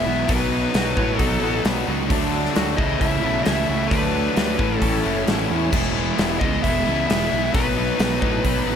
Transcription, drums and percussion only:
0.29 kick, open hi-hat
0.74 snare, open hi-hat
0.97 kick
1.19 kick, open hi-hat
1.65 snare, open hi-hat
2.10 kick, open hi-hat
2.45 snare
2.56 snare, open hi-hat
2.78 kick
3.01 kick, open hi-hat
3.46 snare, open hi-hat
3.91 kick, open hi-hat
4.36 snare, open hi-hat
4.59 kick
4.82 kick, open hi-hat
5.27 snare, open hi-hat
5.73 kick, crash
6.18 snare, open hi-hat
6.41 kick
6.64 kick, open hi-hat
7.10 snare, open hi-hat
7.54 kick, open hi-hat
7.99 snare, open hi-hat
8.22 kick
8.44 kick, open hi-hat

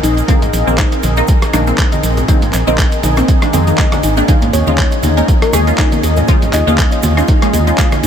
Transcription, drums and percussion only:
0.03 open hi-hat, shaker
0.17 closed hi-hat, shaker
0.28 kick, closed hi-hat, high conga, shaker
0.42 closed hi-hat, low conga, shaker
0.53 open hi-hat, shaker
0.67 high conga, shaker
0.78 kick, clap, closed hi-hat, shaker
0.92 closed hi-hat, shaker
1.03 open hi-hat, high conga, shaker
1.17 closed hi-hat, shaker
1.28 kick, closed hi-hat, shaker
1.42 cross-stick, closed hi-hat, shaker
1.53 cross-stick, open hi-hat, high conga, shaker
1.67 closed hi-hat, shaker
1.78 kick, clap, closed hi-hat, shaker
1.92 closed hi-hat, high conga, shaker
2.03 open hi-hat, shaker
2.17 closed hi-hat, low conga, shaker
2.28 kick, closed hi-hat, high conga, shaker
2.42 closed hi-hat, low conga, shaker
2.53 clap, open hi-hat, shaker
2.67 high conga, shaker
2.78 kick, clap, closed hi-hat, shaker
2.92 closed hi-hat, shaker
3.03 open hi-hat, high conga, shaker
3.17 cross-stick, closed hi-hat, shaker
3.28 kick, closed hi-hat, shaker
3.42 cross-stick, closed hi-hat, shaker
3.53 open hi-hat, high conga, shaker
3.67 closed hi-hat, shaker
3.78 kick, clap, closed hi-hat, shaker
3.92 cross-stick, closed hi-hat, high conga, shaker
4.03 open hi-hat, shaker
4.17 closed hi-hat, shaker
4.28 kick, closed hi-hat, high conga, shaker
4.42 closed hi-hat, low conga, shaker
4.53 open hi-hat, shaker
4.66 high conga, shaker
4.78 kick, clap, closed hi-hat, shaker
4.92 closed hi-hat, shaker
5.03 open hi-hat, high conga, shaker
5.17 closed hi-hat, shaker
5.28 kick, closed hi-hat, shaker
5.42 cross-stick, closed hi-hat, shaker
5.53 cross-stick, open hi-hat, high conga, shaker
5.67 closed hi-hat, shaker
5.78 kick, clap, closed hi-hat, shaker
5.92 closed hi-hat, high conga, shaker
6.03 open hi-hat, shaker
6.16 closed hi-hat, low conga, shaker
6.28 kick, closed hi-hat, high conga, shaker
6.42 closed hi-hat, low conga, shaker
6.53 clap, open hi-hat, shaker
6.66 high conga, shaker
6.78 kick, clap, closed hi-hat, shaker
6.91 closed hi-hat, shaker
7.03 open hi-hat, high conga, shaker
7.17 cross-stick, closed hi-hat, shaker
7.28 kick, closed hi-hat, shaker
7.42 cross-stick, closed hi-hat, shaker
7.53 open hi-hat, high conga, shaker
7.67 closed hi-hat, shaker
7.78 kick, clap, closed hi-hat, shaker
7.92 cross-stick, closed hi-hat, high conga, shaker
8.03 open hi-hat

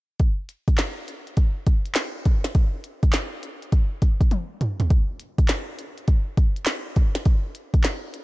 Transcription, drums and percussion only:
0.20 kick, closed hi-hat
0.49 closed hi-hat
0.68 kick, closed hi-hat
0.78 snare, clap, closed hi-hat
1.08 closed hi-hat
1.27 closed hi-hat
1.37 kick, closed hi-hat
1.67 kick, closed hi-hat
1.86 closed hi-hat
1.95 snare, clap, closed hi-hat
2.25 kick, closed hi-hat
2.44 snare, closed hi-hat
2.55 kick, closed hi-hat
2.84 closed hi-hat
3.03 kick, closed hi-hat
3.13 snare, clap, closed hi-hat
3.43 closed hi-hat
3.62 closed hi-hat
3.72 kick, closed hi-hat
4.02 kick, closed hi-hat
4.21 kick, closed hi-hat
4.31 closed hi-hat, high tom
4.61 closed hi-hat, mid tom
4.80 closed hi-hat, floor tom
4.90 kick, closed hi-hat
5.20 closed hi-hat
5.38 kick, closed hi-hat
5.48 snare, clap, closed hi-hat
5.79 closed hi-hat
5.98 closed hi-hat
6.08 kick, closed hi-hat
6.37 kick, closed hi-hat
6.56 closed hi-hat
6.66 snare, clap, closed hi-hat
6.96 kick, closed hi-hat
7.15 snare, closed hi-hat
7.25 kick, closed hi-hat
7.55 closed hi-hat
7.74 kick, closed hi-hat
7.84 snare, clap, closed hi-hat
8.14 closed hi-hat

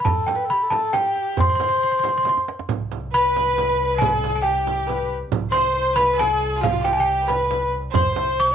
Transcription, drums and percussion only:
0.05 frame drum, tombak dum
0.28 tombak tek, frame drum
0.51 tombak ka
0.72 tombak tek, frame drum
0.94 tombak tek, frame drum
1.16 tombak ka
1.37 frame drum, tombak dum
1.60 tombak tek, frame drum
1.72 tombak ka
2.04 tombak tek, frame drum
2.25 tombak tek, frame drum
2.37 tombak ka
2.48 tombak tek
2.59 tombak ka
2.69 frame drum
2.92 frame drum
3.36 frame drum
3.58 frame drum
4.02 frame drum
4.24 frame drum
4.67 frame drum
4.89 frame drum
5.32 frame drum
5.54 frame drum
5.98 frame drum
6.21 frame drum
6.64 frame drum
6.85 frame drum
7.29 frame drum
7.51 frame drum
7.94 frame drum, tombak dum
8.16 tombak tek, frame drum

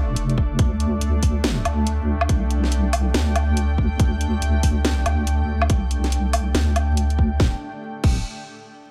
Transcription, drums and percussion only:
0.16 closed hi-hat
0.30 closed hi-hat
0.38 kick
0.59 kick, closed hi-hat
0.80 closed hi-hat
1.01 closed hi-hat
1.23 kick, open hi-hat
1.44 snare, closed hi-hat
1.65 closed hi-hat, low woodblock
1.87 closed hi-hat
2.21 low woodblock
2.29 kick, closed hi-hat
2.51 closed hi-hat
2.64 snare
2.72 closed hi-hat
2.93 open hi-hat, low woodblock
3.14 snare, closed hi-hat
3.36 closed hi-hat, low woodblock
3.57 closed hi-hat
3.78 kick
3.99 kick, closed hi-hat
4.21 closed hi-hat
4.42 closed hi-hat
4.63 kick, open hi-hat
4.85 snare, closed hi-hat
5.06 closed hi-hat, low woodblock
5.27 closed hi-hat
5.62 low woodblock
5.70 kick, closed hi-hat
5.91 closed hi-hat
6.04 snare, closed hi-hat
6.12 closed hi-hat
6.33 open hi-hat, low woodblock
6.55 snare, closed hi-hat
6.76 closed hi-hat, low woodblock
6.97 closed hi-hat
7.10 closed hi-hat
7.19 kick
7.40 kick, snare
8.04 kick, crash

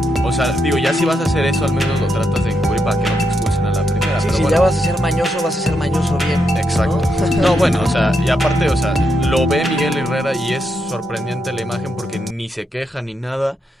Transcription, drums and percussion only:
0.03 closed hi-hat, cabasa
0.16 kick, closed hi-hat, cabasa, claves
0.30 cabasa
0.34 cabasa
0.37 cabasa
0.41 cabasa
0.45 cabasa
0.48 cabasa
0.51 cabasa
0.55 closed hi-hat, cabasa
0.58 cabasa
0.72 closed hi-hat, cabasa
0.85 clap, cabasa
0.98 cabasa, claves
1.12 closed hi-hat, cabasa
1.25 kick, closed hi-hat, cabasa
1.53 cabasa, claves
1.68 closed hi-hat, cabasa
1.81 clap, closed hi-hat, cabasa
1.96 cabasa
2.10 cabasa
2.23 closed hi-hat, cabasa
2.36 kick, closed hi-hat, cabasa, claves
2.51 cabasa
2.64 kick, cabasa
2.78 closed hi-hat, cabasa
2.91 closed hi-hat, cabasa
3.06 clap, cabasa
3.20 cabasa, claves
3.33 closed hi-hat, cabasa
3.38 closed hi-hat
3.42 closed hi-hat
3.46 kick, closed hi-hat, cabasa
3.51 closed hi-hat
3.56 closed hi-hat
3.74 cabasa
3.88 closed hi-hat, cabasa
4.02 clap, closed hi-hat, cabasa, claves
4.22 cabasa
4.29 kick, cabasa
4.43 cabasa
4.49 closed hi-hat
4.56 kick, closed hi-hat, cabasa
4.71 cabasa
4.84 cabasa, claves
4.97 closed hi-hat, cabasa
5.11 closed hi-hat, cabasa
5.25 clap, cabasa
5.39 cabasa
5.52 closed hi-hat, cabasa
5.66 kick, closed hi-hat, cabasa, claves
5.94 cabasa
6.07 closed hi-hat, cabasa
6.20 clap, closed hi-hat, cabasa
6.35 cabasa
6.49 cabasa, claves
6.56 cabasa
6.63 closed hi-hat
6.76 kick, closed hi-hat, cabasa
6.91 cabasa
7.03 kick, cabasa
7.18 closed hi-hat, cabasa
7.32 closed hi-hat, cabasa, claves
7.46 clap, cabasa
7.59 cabasa
7.73 closed hi-hat, cabasa
7.86 kick, closed hi-hat, cabasa
8.13 cabasa, claves
8.27 closed hi-hat, cabasa
8.41 clap, closed hi-hat, cabasa
8.55 cabasa
8.68 kick, cabasa
8.82 closed hi-hat, cabasa
8.96 kick, closed hi-hat, cabasa, claves
9.10 cabasa
9.23 kick, cabasa
9.37 closed hi-hat, cabasa
9.51 closed hi-hat, cabasa
9.65 clap, cabasa
9.78 cross-stick, cabasa, claves
9.92 cross-stick, closed hi-hat, cabasa
10.06 closed hi-hat, cabasa
10.20 cabasa
10.34 cabasa
10.38 cabasa
10.41 cabasa
10.44 closed hi-hat, cabasa
10.48 cabasa
10.51 cabasa
10.55 cabasa
10.58 closed hi-hat, cabasa
10.61 cabasa
10.75 cabasa
10.89 cabasa
11.02 cabasa
11.17 closed hi-hat, cabasa
11.31 cabasa
11.45 cabasa
11.58 closed hi-hat, cabasa
11.72 closed hi-hat, cabasa
11.86 cabasa
11.99 cabasa
12.13 closed hi-hat, cabasa
12.27 closed hi-hat, cabasa

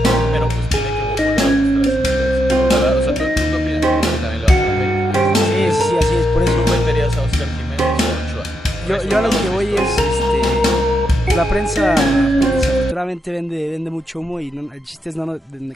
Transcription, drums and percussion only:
0.05 snare, hi-hat pedal, ride
0.50 ride
0.71 kick, ride
1.17 ride
1.38 snare, hi-hat pedal, ride
1.84 ride
2.04 kick, ride
2.50 ride
2.70 snare, hi-hat pedal, ride
3.16 ride
3.36 kick, ride
3.82 ride
4.03 snare, hi-hat pedal, ride
4.48 kick, ride
5.14 ride
5.35 snare, hi-hat pedal, ride
5.80 ride
6.01 kick, ride
6.47 ride
6.67 snare, hi-hat pedal, ride
7.12 ride
7.33 kick, ride
7.79 ride
7.99 snare, hi-hat pedal, ride
8.45 ride
8.65 kick, ride
9.10 ride
9.31 snare, hi-hat pedal, ride
9.77 ride
9.98 kick, ride
10.20 snare
10.42 snare, ride
10.64 snare, hi-hat pedal, ride
11.09 kick, ride
11.30 kick, ride
11.75 ride
11.97 snare, hi-hat pedal, ride
12.42 ride
12.62 kick, ride

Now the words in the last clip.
Pero pues tiene que vo- volver a mostrar ese nivel. Si no, la verdad, o sea, ¿tú, tú qué opinas? Tú que también le vas a la América, ¿no? Ya estamos en Sí, sí, esas. sí, así es, por eso. ¿Tú meterías a Oscar Jiménez o Ochoa? Yo, yo a lo que voy historia. es, este, pues la prensa desafortunadamente vende, vende mucho humo y no- el chiste es no de-